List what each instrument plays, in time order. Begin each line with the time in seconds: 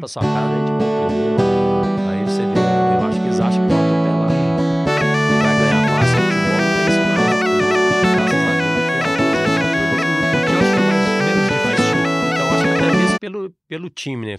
0.21 steel-string acoustic guitar D3 A3 D4 F#4
0.80 steel-string acoustic guitar D3 A3 D4 F#4
1.09 steel-string acoustic guitar D3 A3 D4 F#4
1.38 steel-string acoustic guitar E2 B2 E3 G3 B3 G4
1.83 steel-string acoustic guitar E3 G3 B3 G4
1.97 steel-string acoustic guitar E3 G3 B3 G4
2.25 steel-string acoustic guitar E3 G3 B3 G4
2.55 steel-string acoustic guitar B2 F#3 A3 D4 F#4
2.99 steel-string acoustic guitar A3 D4 F#4
3.13 steel-string acoustic guitar F#3 A3 D4 F#4
3.41 steel-string acoustic guitar F#3 A3 D4 F#4
3.68 steel-string acoustic guitar A2 E3 B3 C#4 E4
4.28 steel-string acoustic guitar E3 B3 C#4 E4
4.57 steel-string acoustic guitar E3 B3 C#4 E4
4.86 steel-string acoustic guitar D3 A3 D4 F#4, bagpipes A4
4.98 steel-string acoustic guitar D3, bagpipes C#5 E5
5.02 steel-string acoustic guitar A3 D4 F#4
5.14 bagpipes D5
5.30 steel-string acoustic guitar D3 A3 D4 F#4
5.41 bagpipes D5 E5
5.58 steel-string acoustic guitar D3 A3 D4 F#4
5.71 steel-string acoustic guitar D3 A3 D4 F#4, bagpipes B4
5.84 steel-string acoustic guitar D3, bagpipes A4 C#5
5.88 steel-string acoustic guitar A3 D4 F#4
5.97 steel-string acoustic guitar E2 B2, bagpipes B4
6.01 steel-string acoustic guitar E3 G3 B3 E4, bagpipes G4
6.14 steel-string acoustic guitar E3 G3 B3, bagpipes F#4 A4
6.18 steel-string acoustic guitar E4
6.30 bagpipes E4
6.45 steel-string acoustic guitar E3 G3 B3 E4
6.59 bagpipes G4
6.74 steel-string acoustic guitar E3 G3 B3 E4
6.87 steel-string acoustic guitar E3 G3 B3 E4, bagpipes B4
7.04 steel-string acoustic guitar E3 G3 B3 E4
7.16 steel-string acoustic guitar B2 F#3 A3 D4 F#4, bagpipes D5
7.28 bagpipes D5 E5
7.32 steel-string acoustic guitar F#3 A3 D4 F#4
7.42 bagpipes F#5
7.46 bagpipes E5
7.60 steel-string acoustic guitar F#3 A3 D4 F#4, bagpipes D5
7.71 bagpipes E5
7.75 bagpipes D5
7.90 steel-string acoustic guitar F#3 A3 D4 F#4
8.03 steel-string acoustic guitar F#3 A3 D4 F#4, bagpipes A4
8.14 bagpipes C#5
8.18 steel-string acoustic guitar F#3 A3 D4 F#4, bagpipes B4
8.27 bagpipes C#5 E5
8.32 steel-string acoustic guitar A2 E3 B3 C#4 E4
8.47 steel-string acoustic guitar E3 B3 C#4 E4
8.60 bagpipes B4
8.76 steel-string acoustic guitar E3 B3 C#4 E4
8.89 bagpipes C#5
9.01 steel-string acoustic guitar E3, bagpipes A4 E5
9.06 steel-string acoustic guitar B3 C#4 E4
9.15 steel-string acoustic guitar E3 B3 C#4, bagpipes A4 B4
9.20 steel-string acoustic guitar E4
9.33 steel-string acoustic guitar E3 B3 C#4 E4, bagpipes F#4
9.46 steel-string acoustic guitar A2 E3 B3 C#4 E4, bagpipes A4
9.57 bagpipes B4 C#5
9.63 steel-string acoustic guitar E3 B3 C#4 E4
9.73 bagpipes C#5
9.91 steel-string acoustic guitar E3 B3 C#4 E4
9.99 bagpipes E5
10.03 bagpipes C#5
10.21 steel-string acoustic guitar E3 B3 C#4 E4
10.33 steel-string acoustic guitar E3 B3 C#4 E4, bagpipes B4
10.43 bagpipes A4 C#5
10.48 steel-string acoustic guitar E3 B3 C#4 E4
10.61 steel-string acoustic guitar G3 B3 D4 A4, bagpipes G4
10.74 steel-string acoustic guitar G3, bagpipes A4
10.78 steel-string acoustic guitar B3 D4 A4, bagpipes F#4
10.91 bagpipes E4
11.05 steel-string acoustic guitar G3 B3 D4 A4
11.20 bagpipes G4
11.35 steel-string acoustic guitar G3 B3 D4 A4
11.49 steel-string acoustic guitar G3 B3 D4 A4, bagpipes B4
11.64 steel-string acoustic guitar G3 B3 D4 A4
11.73 bagpipes C#5
11.78 steel-string acoustic guitar A2 E3 B3 C#4 A4, bagpipes A4
11.93 steel-string acoustic guitar E3 B3 C#4 A4, bagpipes C#5
12.05 bagpipes E5
12.22 steel-string acoustic guitar E3 B3 C#4 A4
12.32 bagpipes F#5
12.36 bagpipes E5
12.50 steel-string acoustic guitar E3 B3 C#4 A4
12.61 steel-string acoustic guitar E3 B3, bagpipes C#5 F#5
12.65 steel-string acoustic guitar C#4 A4
12.76 steel-string acoustic guitar E3, bagpipes B4 E5
12.80 steel-string acoustic guitar B3 C#4 A4
12.89 steel-string acoustic guitar D3 F#3, bagpipes E5
12.94 steel-string acoustic guitar A3 D4 F#4, bagpipes D5
13.08 steel-string acoustic guitar F#3 A3 D4 F#4